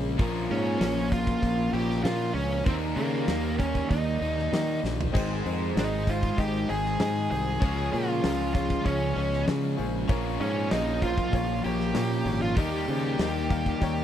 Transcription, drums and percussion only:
0.19 kick, open hi-hat
0.51 open hi-hat
0.81 snare, open hi-hat
1.12 kick, open hi-hat
1.27 kick
1.43 kick, open hi-hat
1.74 open hi-hat
1.90 snare
2.05 snare, open hi-hat
2.36 open hi-hat
2.66 kick, open hi-hat
2.97 open hi-hat
3.28 snare, open hi-hat
3.60 kick, open hi-hat
3.75 kick
3.91 kick, open hi-hat
4.22 open hi-hat
4.38 snare
4.53 snare, open hi-hat
4.85 snare
5.01 floor tom
5.15 kick, crash
5.46 open hi-hat
5.77 snare, open hi-hat
6.07 kick, open hi-hat
6.23 kick
6.38 kick, open hi-hat
6.69 open hi-hat
6.85 snare
7.00 snare, open hi-hat
7.31 open hi-hat
7.62 kick, open hi-hat
7.94 open hi-hat
8.24 snare, open hi-hat
8.55 kick, open hi-hat
8.70 kick
8.86 kick, open hi-hat
9.17 open hi-hat
9.33 snare
9.48 snare, open hi-hat
9.79 open hi-hat
10.09 kick, open hi-hat
10.41 open hi-hat
10.71 snare, open hi-hat
11.02 kick, open hi-hat
11.18 kick
11.33 kick, open hi-hat
11.65 open hi-hat
11.80 snare
11.95 snare, open hi-hat
12.26 open hi-hat
12.56 kick, open hi-hat
12.88 open hi-hat
13.19 snare, open hi-hat
13.50 kick, open hi-hat
13.66 kick
13.81 kick, open hi-hat

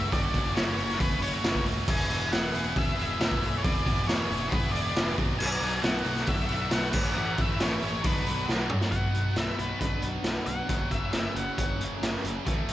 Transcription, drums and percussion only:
0.12 kick, open hi-hat
0.34 kick, open hi-hat
0.57 snare, open hi-hat
0.78 open hi-hat
0.90 snare
1.00 kick, open hi-hat
1.22 open hi-hat
1.44 snare, open hi-hat
1.55 kick
1.66 open hi-hat
1.88 kick, crash
2.10 open hi-hat
2.33 snare, open hi-hat
2.55 open hi-hat
2.76 kick, open hi-hat
2.99 open hi-hat
3.21 snare, open hi-hat
3.31 kick
3.43 open hi-hat
3.65 kick, open hi-hat
3.86 kick, open hi-hat
4.09 snare, open hi-hat
4.32 open hi-hat
4.52 kick, open hi-hat
4.75 open hi-hat
4.96 snare, open hi-hat
5.18 kick, open hi-hat
5.40 crash
5.62 open hi-hat
5.84 snare, open hi-hat
6.06 open hi-hat
6.16 snare
6.26 kick, open hi-hat
6.48 open hi-hat
6.71 snare, open hi-hat
6.93 kick, crash
7.38 kick, open hi-hat
7.60 snare, open hi-hat
7.82 open hi-hat
8.04 kick, open hi-hat
8.26 open hi-hat
8.49 snare
8.70 mid tom
8.81 snare
8.92 kick, closed hi-hat
9.14 closed hi-hat
9.36 snare, closed hi-hat
9.59 closed hi-hat
9.81 kick, closed hi-hat
10.02 closed hi-hat
10.24 snare, closed hi-hat
10.46 closed hi-hat
10.69 kick, closed hi-hat
10.91 kick, closed hi-hat
11.13 snare, closed hi-hat
11.36 closed hi-hat
11.58 kick, closed hi-hat
11.81 closed hi-hat
12.03 snare, closed hi-hat
12.25 closed hi-hat
12.46 kick, closed hi-hat
12.68 closed hi-hat

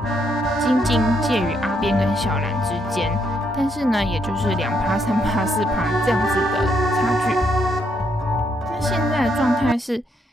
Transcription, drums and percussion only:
0.02 darbuka dum
0.13 darbuka tek
0.24 darbuka tek
0.43 darbuka tek
0.53 darbuka tek
0.64 darbuka tek
0.75 darbuka tek
0.83 darbuka dum
1.04 darbuka tek
1.14 darbuka tek
1.23 darbuka tek
1.44 darbuka tek
1.53 darbuka tek
1.64 darbuka tek
1.74 darbuka tek
1.84 darbuka tek, darbuka dum
2.04 darbuka tek
2.24 darbuka dum
2.34 darbuka tek
2.45 darbuka tek
2.63 darbuka tek
2.74 darbuka tek
2.85 darbuka tek
2.95 darbuka tek
3.02 darbuka dum
3.24 darbuka tek
3.34 darbuka tek
3.41 darbuka tek
3.50 darbuka tek
3.60 darbuka tek
3.70 darbuka tek
3.90 darbuka tek
3.99 darbuka tek, darbuka dum
4.40 darbuka dum
4.51 darbuka tek
4.62 darbuka tek
4.82 darbuka tek
5.03 darbuka tek
5.12 darbuka tek
5.21 darbuka dum
5.43 darbuka tek
5.52 darbuka tek
5.60 darbuka tek
5.70 darbuka tek
5.78 darbuka tek
5.91 darbuka tek
6.00 darbuka tek
6.11 darbuka tek
6.20 darbuka tek, darbuka dum
6.42 darbuka tek
6.59 darbuka dum
6.71 darbuka tek
6.81 darbuka tek
6.91 darbuka tek
7.00 darbuka tek
7.11 darbuka tek
7.22 darbuka tek
7.33 darbuka tek
7.41 darbuka dum
7.52 darbuka tek
7.60 darbuka tek
7.71 darbuka tek
7.80 darbuka tek
7.99 darbuka dum
8.21 darbuka dum
8.39 darbuka tek
8.61 darbuka tek
8.79 darbuka dum
8.90 darbuka tek
9.01 darbuka tek
9.20 darbuka tek
9.32 darbuka tek
9.41 darbuka tek
9.52 darbuka tek
9.61 darbuka dum

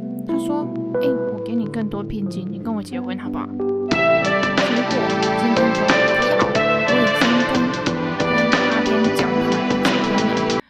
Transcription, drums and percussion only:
3.91 kick, closed hi-hat
4.25 closed hi-hat
4.43 kick, closed hi-hat
4.58 snare, closed hi-hat
4.76 closed hi-hat
4.91 closed hi-hat
5.10 closed hi-hat
5.22 closed hi-hat
5.56 kick, closed hi-hat
5.75 closed hi-hat
5.88 snare, closed hi-hat
6.08 closed hi-hat
6.22 closed hi-hat
6.41 kick, closed hi-hat
6.55 kick, closed hi-hat
6.88 closed hi-hat
7.07 closed hi-hat
7.21 snare, closed hi-hat
7.40 closed hi-hat
7.55 kick, closed hi-hat
7.74 closed hi-hat
7.86 kick, closed hi-hat
8.20 kick, closed hi-hat
8.38 closed hi-hat
8.52 snare, closed hi-hat
8.72 closed hi-hat
8.86 closed hi-hat
9.04 closed hi-hat
9.19 kick, closed hi-hat
9.52 closed hi-hat
9.71 kick, closed hi-hat
9.85 snare, closed hi-hat
10.04 closed hi-hat
10.18 closed hi-hat
10.37 closed hi-hat
10.50 closed hi-hat

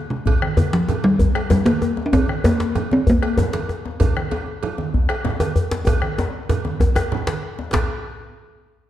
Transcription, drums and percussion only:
0.11 djembe slap
0.26 bombo low, cowbell, djembe bass, low conga
0.42 bombo rim, high conga
0.57 cowbell, djembe tone, djembe bass
0.73 djembe slap, high conga
0.89 cowbell, djembe tone, low conga
1.04 djembe slap, djembe tone, high conga
1.19 bombo low, high conga, djembe bass
1.35 bombo rim, cowbell
1.50 bombo rim, djembe slap, djembe tone, djembe bass, low conga
1.66 cowbell, djembe slap, high conga
1.82 bombo rim, djembe tone
1.97 djembe slap, djembe tone
2.13 bombo low, cowbell, djembe bass, low conga
2.29 bombo rim, high conga
2.44 cowbell, djembe slap, djembe tone, djembe bass
2.60 djembe slap, high conga
2.75 cowbell, djembe tone, low conga
2.91 djembe slap, djembe tone, high conga
3.07 bombo low, high conga, djembe bass
3.22 bombo rim, cowbell
3.37 bombo rim, djembe slap, djembe tone, djembe bass, low conga
3.53 cowbell, djembe slap, high conga
3.69 bombo rim, djembe tone, high conga
3.85 djembe slap, djembe tone
4.00 bombo low, cowbell, djembe bass, low conga
4.17 bombo rim, high conga
4.31 cowbell, djembe slap, djembe tone
4.47 high conga
4.63 cowbell, low conga
4.78 djembe slap, djembe tone, high conga
4.94 bombo low, high conga, djembe bass
5.09 bombo rim, cowbell
5.24 bombo rim, djembe slap, djembe tone, low conga
5.40 cowbell, djembe slap, djembe tone, high conga
5.56 djembe bass
5.71 djembe slap, djembe tone
5.87 bombo low, cowbell, djembe tone, high conga, low conga, djembe bass
6.02 bombo rim, high conga
6.18 bombo rim, djembe slap, djembe tone
6.49 cowbell, djembe slap, djembe tone, low conga
6.65 bombo rim, djembe slap, djembe tone, high conga
6.80 bombo rim, bombo low, djembe tone, djembe bass
6.96 bombo rim, cowbell, djembe tone
7.12 djembe slap, low conga
7.27 cowbell, djembe slap, high conga
7.43 bombo rim
7.59 djembe slap, djembe tone
7.73 bombo low, cowbell, djembe slap, low conga, djembe bass

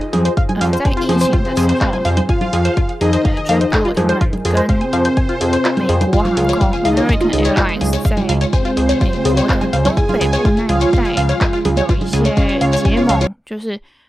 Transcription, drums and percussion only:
0.01 closed hi-hat
0.13 open hi-hat, low conga
0.25 closed hi-hat
0.37 kick, closed hi-hat
0.49 closed hi-hat, low conga
0.61 open hi-hat
0.73 closed hi-hat
0.85 kick, closed hi-hat
0.97 closed hi-hat
1.09 open hi-hat
1.21 closed hi-hat
1.33 kick, closed hi-hat
1.45 closed hi-hat
1.57 open hi-hat
1.69 closed hi-hat
1.81 kick, clap, closed hi-hat
1.93 closed hi-hat, low conga
2.05 open hi-hat
2.17 closed hi-hat, low conga
2.29 kick, closed hi-hat
2.41 closed hi-hat, low conga
2.53 open hi-hat
2.65 closed hi-hat
2.77 kick, closed hi-hat
2.89 closed hi-hat
3.01 open hi-hat
3.13 closed hi-hat
3.25 kick, closed hi-hat
3.37 closed hi-hat
3.49 open hi-hat
3.61 closed hi-hat
3.73 kick, clap, closed hi-hat
3.85 closed hi-hat
3.97 open hi-hat, low conga
4.09 closed hi-hat
4.21 kick, closed hi-hat
4.33 closed hi-hat, low conga
4.45 open hi-hat
4.57 closed hi-hat
4.69 kick, closed hi-hat
4.81 closed hi-hat
4.93 open hi-hat
5.05 closed hi-hat
5.17 kick, closed hi-hat
5.29 closed hi-hat
5.41 open hi-hat
5.53 closed hi-hat
5.65 clap, closed hi-hat
5.77 closed hi-hat, low conga
5.89 open hi-hat
6.01 closed hi-hat, low conga
6.13 kick, closed hi-hat, shekere
6.25 closed hi-hat, low conga, shekere
6.37 open hi-hat
6.49 closed hi-hat, shekere
6.61 kick, closed hi-hat, shekere
6.73 closed hi-hat, shekere
6.85 open hi-hat
6.97 closed hi-hat, shekere
7.09 kick, closed hi-hat, shekere
7.21 closed hi-hat, shekere
7.33 open hi-hat
7.44 closed hi-hat, shekere
7.57 kick, clap, closed hi-hat, shekere
7.69 closed hi-hat, shekere
7.81 open hi-hat, low conga
7.93 closed hi-hat, shekere
8.05 kick, closed hi-hat, shekere
8.17 closed hi-hat, low conga, shekere
8.29 open hi-hat
8.41 closed hi-hat, shekere
8.53 kick, closed hi-hat, shekere
8.65 closed hi-hat, shekere
8.77 open hi-hat
8.89 closed hi-hat, shekere
9.01 kick, closed hi-hat, shekere
9.13 closed hi-hat, shekere
9.25 open hi-hat
9.37 closed hi-hat, shekere
9.49 kick, clap, closed hi-hat, shekere
9.61 closed hi-hat, low conga, shekere
9.73 open hi-hat
9.85 closed hi-hat, low conga, shekere
9.97 kick, closed hi-hat, shekere
10.09 closed hi-hat, low conga, shekere
10.21 open hi-hat
10.33 closed hi-hat, shekere
10.45 kick, closed hi-hat, shekere
10.57 closed hi-hat, shekere
10.69 open hi-hat
10.81 closed hi-hat, shekere
10.93 kick, closed hi-hat, shekere
11.05 closed hi-hat, shekere
11.17 open hi-hat
11.29 closed hi-hat, shekere
11.41 kick, clap, closed hi-hat, shekere
11.53 closed hi-hat, shekere
11.65 open hi-hat, low conga
11.77 closed hi-hat, shekere
11.89 kick, closed hi-hat, shekere
12.01 closed hi-hat, low conga, shekere
12.13 open hi-hat
12.25 closed hi-hat, shekere
12.37 kick, closed hi-hat, shekere
12.48 closed hi-hat, shekere
12.61 open hi-hat
12.72 closed hi-hat, shekere
12.85 kick, closed hi-hat, shekere
12.97 closed hi-hat, shekere
13.09 open hi-hat
13.21 closed hi-hat, shekere

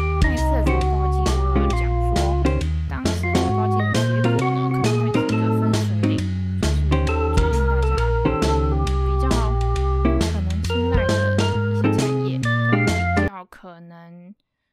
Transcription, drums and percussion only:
0.22 kick, ride
0.37 hi-hat pedal
0.67 ride
0.81 ride
1.26 snare, hi-hat pedal, ride
1.70 ride
2.16 snare, hi-hat pedal, ride
2.46 ride
2.61 ride
3.05 snare, hi-hat pedal, ride
3.35 snare, ride
3.94 snare, hi-hat pedal, ride
4.24 ride
4.39 ride
4.84 snare, hi-hat pedal, ride
5.14 ride
5.29 ride
5.73 snare, hi-hat pedal, ride
6.03 ride
6.18 ride
6.63 snare, hi-hat pedal, ride
6.92 ride
7.07 ride
7.37 kick, ride
7.53 hi-hat pedal
7.82 ride
7.98 ride
8.42 snare, hi-hat pedal, ride
8.87 ride
9.31 snare, hi-hat pedal, ride
9.61 ride
9.76 ride
10.21 snare, hi-hat pedal, ride
10.50 ride
10.64 ride
10.94 kick
11.09 snare, hi-hat pedal, ride
11.38 snare, ride
11.98 snare, hi-hat pedal, ride
12.43 ride
12.87 snare, hi-hat pedal, ride
13.17 ride

